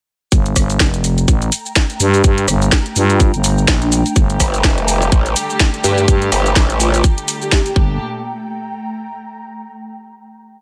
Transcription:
0.32 G1 A3, kick, closed hi-hat, shaker
0.44 G5 A#5, closed hi-hat, shaker
0.56 G1, kick, cross-stick, open hi-hat, shaker
0.70 closed hi-hat, shaker
0.80 F1, kick, snare, closed hi-hat, shaker
0.94 closed hi-hat, shaker
1.04 open hi-hat, shaker
1.18 closed hi-hat, shaker
1.28 A1, kick, closed hi-hat, shaker
1.42 closed hi-hat, shaker
1.52 open hi-hat, shaker
1.66 shaker
1.76 kick, snare, closed hi-hat, shaker
1.90 closed hi-hat, shaker
2.00 G2 G4, open hi-hat, shaker
2.14 G4, closed hi-hat, shaker
2.24 G2, kick, closed hi-hat, shaker
2.38 closed hi-hat, shaker
2.48 G1, cross-stick, open hi-hat, shaker
2.62 closed hi-hat, shaker
2.72 kick, snare, closed hi-hat, shaker
2.86 closed hi-hat, shaker
2.96 G2 F4, open hi-hat, shaker
3.10 F4, closed hi-hat, shaker
3.20 kick, closed hi-hat, shaker
3.34 G1, closed hi-hat, shaker
3.44 open hi-hat, shaker
3.58 shaker
3.68 kick, snare, closed hi-hat, shaker
3.82 D4, closed hi-hat, shaker
3.92 open hi-hat, shaker
4.06 closed hi-hat, shaker
4.16 G1 D3 G3 A3 G4, kick, closed hi-hat, shaker
4.30 closed hi-hat, shaker
4.40 G1, kick, cross-stick, open hi-hat, shaker
4.54 closed hi-hat, shaker
4.64 F1, kick, snare, closed hi-hat, shaker
4.78 closed hi-hat, shaker
4.88 open hi-hat, shaker
5.02 closed hi-hat, shaker
5.12 A1, kick, closed hi-hat, shaker
5.26 closed hi-hat, shaker
5.36 open hi-hat, shaker
5.50 shaker
5.60 kick, snare, closed hi-hat, shaker
5.74 closed hi-hat, shaker
5.84 G2 G4, open hi-hat, shaker
5.98 G4, closed hi-hat, shaker
6.08 G2, kick, closed hi-hat, shaker
6.22 closed hi-hat, shaker
6.32 G1, cross-stick, open hi-hat, shaker
6.46 closed hi-hat, shaker
6.56 A1, kick, snare, closed hi-hat, shaker
6.70 closed hi-hat, shaker
6.80 F4, open hi-hat, shaker
6.94 closed hi-hat, shaker
7.04 kick, closed hi-hat, shaker
7.18 closed hi-hat, shaker
7.28 open hi-hat, shaker
7.42 G4, shaker
7.52 G4, kick, snare, closed hi-hat, shaker
7.66 closed hi-hat, shaker
7.76 G1 A#2 A3 D4 G4, kick
7.84 G5
8.16 A#5

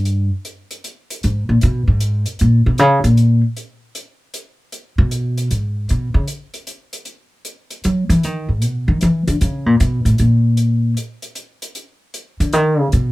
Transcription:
Already playing: G2
0.05 closed hi-hat
0.45 closed hi-hat
0.71 closed hi-hat
0.84 closed hi-hat
1.10 closed hi-hat
1.23 G#2, closed hi-hat
1.49 A#2
1.61 B2, closed hi-hat
1.88 G#2
2.00 closed hi-hat
2.26 closed hi-hat
2.39 A#2, closed hi-hat
2.66 B2
2.78 C#3, closed hi-hat
3.04 A#2, closed hi-hat
3.17 closed hi-hat
3.57 closed hi-hat
3.95 closed hi-hat
4.34 closed hi-hat
4.72 closed hi-hat
4.98 B2
5.11 closed hi-hat
5.38 closed hi-hat
5.51 G#2, closed hi-hat
5.89 B2, closed hi-hat
6.14 C#3
6.28 closed hi-hat
6.54 closed hi-hat
6.67 closed hi-hat
6.93 closed hi-hat
7.05 closed hi-hat
7.45 closed hi-hat
7.71 closed hi-hat
7.84 F#3, closed hi-hat
8.09 E3, closed hi-hat
8.23 D#3, closed hi-hat
8.49 G#2
8.62 B2, closed hi-hat
8.88 D#3
9.01 E3, closed hi-hat
9.28 D3, closed hi-hat
9.41 C#3, closed hi-hat
9.66 A#2
9.80 B2, closed hi-hat
10.05 A2, closed hi-hat
10.18 A#2, closed hi-hat
10.57 closed hi-hat
10.97 closed hi-hat
11.22 closed hi-hat
11.35 closed hi-hat
11.62 closed hi-hat
11.75 closed hi-hat
12.14 closed hi-hat
12.40 D3, closed hi-hat
12.53 D#3, closed hi-hat
12.79 C#3
12.92 B2, closed hi-hat

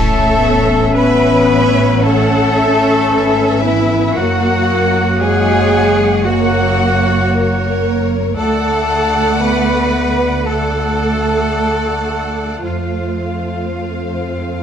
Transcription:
Already playing: A1 A3 C#4 A4 C#5 E5 A5
0.42 B3
0.95 B3 C#4 B4 C#5 E5 B5
1.50 E5
2.02 A3 C#4 A4 C#5 E5 F#5 A5
2.57 E5
3.10 G#1 C#4 B4 E5
3.63 E3 B3 E4 E5
4.15 F#1 F#3 A#3 F#4 A#4 F#5
4.69 A#3
5.21 F#3 G#3 G#4 C#5 F#5 G#5
5.73 G#3
6.25 F#3 A#3 F#4 C#5 F#5
6.78 A#3
7.31 A#3 A#4 C#5
8.35 D2 A3 A4 D5 F#5 A5
9.40 B3 B4 B5
10.45 A3 A4 D5 F#5 A5
12.65 F2 F3 A3 F4 C5 F5
13.81 C4

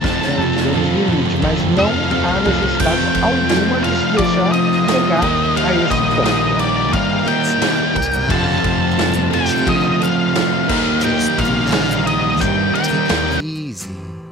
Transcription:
Already playing: A5
0.03 F2 C3 F3 A3 C4 F4 A4, kick, snare
0.22 snare
0.38 F2 C3 F3 A3 C4 F4 A4
0.56 snare
0.72 F2 C3 F3 A3 C4 F4 A4, high tom
1.07 F2 C3 F3 A3 C4 F4 A4, high tom
1.26 mid tom
1.41 F2 C3 F3 A3 C4 F4 A4, kick
1.60 mid tom
1.75 F2 C3 F3 A3 C4 F4 A4 F5, mid tom
2.10 F2 C3 F3 A3 C4 F4 A4, mid tom
2.28 floor tom
2.45 F2 C3 F3 A3 C4 F4 A4, floor tom
2.63 floor tom
2.79 F2 C3 F3 A3 C4 F4 A4 F5 G5, kick, crash
3.13 F2 C4 F4 A4, kick, ride
3.48 F3 C4 F4 A4, snare, ride
3.84 F2 C3 F3 F4 A4 F5, ride
3.88 C4
4.18 F3 C4 F4 A4 D5, kick, ride
4.52 C4 F4 A4 D#5, ride
4.71 snare
4.86 F2 C3 F3 C4 F4 A4, snare, ride
5.20 D#2 D#3 G3 A#3 D#4 G4 A#4 G5, kick, ride
5.24 A#3 D#4
5.55 D#3 G3 A#3 D#4 A#4 F5, ride
5.89 A#1 A#3 D#4 A#4 D#5, kick, ride
6.09 snare
6.23 D#3 G3 A#3 D#4 A#4 D#5, snare, ride
6.27 D#4
6.58 A#3 D#4 A#4 D5, ride
6.92 G2 G3 A#3 D#4 A#4 F5, kick, ride
7.26 A#3 D#4 A#4 G5, ride
7.30 D#3
7.45 snare
7.61 D#3 G3 A#3 D#4 G4 A#4, snare, ride
7.94 C2 A#3 D#4 A#4, kick, ride
8.29 F2 C3 F3 A3 C4 F4 A4 F5 A5, kick, ride
8.63 F2 C4 F4 A4, kick, ride
8.96 F3 C4 F4 A4, snare, ride
9.31 F2 C3 F3 C4 F4 A4 G5, ride
9.65 F3 C4 F4 A4, kick, ride
9.69 D#5
9.99 C4 F4 A4 F5, ride
10.34 F2 C3 F3 C4 F4 A4, snare, ride
10.68 D#2 D#3 G3 A#3 D#4 G4 A#4 D#5, kick, crash
10.72 D#4
11.04 D#3 G3 A#3 D#4 A#4 G5
11.38 A#1 A#3 D#4 A#4 F5, kick, ride
11.72 D#3 G3 A#3 D#4 A#4 F5, snare, ride
12.06 A#3 D#4 A#4 D#5, ride
12.40 G2 G3 A#3 D#4 A#4 G5, kick, ride
12.73 A#3 D#4 A#4 G5, ride
12.78 D#3
13.08 D#2 D#3 G3 A#3 D#4 G4 A#4, snare, ride

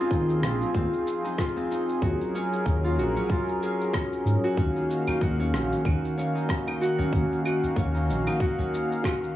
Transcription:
Already playing: F3 C4 D#4 F4 G#4
0.11 D#2 D#4, kick, shaker
0.29 shaker
0.42 A#1 F4, cross-stick, shaker
0.61 shaker
0.74 D#2 C4, kick, shaker
0.93 shaker
1.07 shaker
1.25 D#4, shaker
1.38 F4, kick, cross-stick, shaker
1.56 C4, shaker
1.71 D#4, shaker
1.89 shaker
2.02 D#2 F#3 C#4 F#4 A#4, kick, shaker
2.21 shaker
2.35 C#4, shaker
2.52 shaker
2.66 D#2, kick, shaker
2.84 F4, shaker
2.97 A#1 F#4, shaker
3.16 C#4, shaker
3.30 F4, kick, shaker
3.48 shaker
3.62 G#4, shaker
3.81 shaker
3.94 C#4, kick, cross-stick, shaker
4.13 shaker
4.26 G#2, shaker
4.44 F#4, shaker
4.57 D#2 D#3 A#3 C#4 F#4 F5, kick, shaker
4.76 D#4, shaker
4.90 shaker
5.07 D#4, udu, claves, shaker
5.21 D#2 F#4, kick, shaker
5.40 C#4, shaker
5.53 A#1, cross-stick, shaker
5.72 shaker
5.85 D#2 F#4, kick, claves, shaker
6.05 shaker
6.18 C#4, shaker
6.35 D#4, shaker
6.49 kick, cross-stick, shaker
6.67 D#4, claves, shaker
6.81 F#4, shaker
6.98 C#4, udu, shaker
7.13 D#2, kick, shaker
7.32 shaker
7.45 F#4, claves, shaker
7.63 udu, shaker
7.76 D#2 C#4, kick, shaker
7.94 D#4, shaker
8.09 A#1, shaker
8.27 D#4, claves, shaker
8.40 F#4, kick, shaker
8.59 C#4, udu, shaker
8.74 shaker
8.92 shaker
9.04 F#4, kick, cross-stick, claves, shaker
9.23 shaker

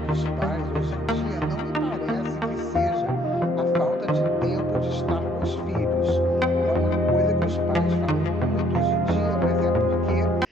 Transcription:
Already playing: D#2 D#3 D#4 F4 G4 A#4 D#5
0.09 D#3
0.42 G3
0.75 D#3
1.09 A#3
1.42 D#3
1.75 D#4
2.08 A#3
2.42 A#3
2.75 F2 F3 G#3 F5
3.06 C3 G5
3.15 F5
3.24 D#5
3.33 F5
3.42 F3 C5
3.75 F3
3.83 G#4
4.08 D#3 D#5
4.42 C3
4.75 C3
5.08 F2
5.42 F2 C5
5.75 A#2
6.08 F2
6.42 C4
6.75 F2 D#5
7.08 C3
7.42 F3
7.75 F3
8.08 D#3
8.41 C3
8.75 C3 F5
9.08 F2 D#5
9.35 C#5
9.42 F2 C5
9.75 A#2
10.08 F2
10.42 C4

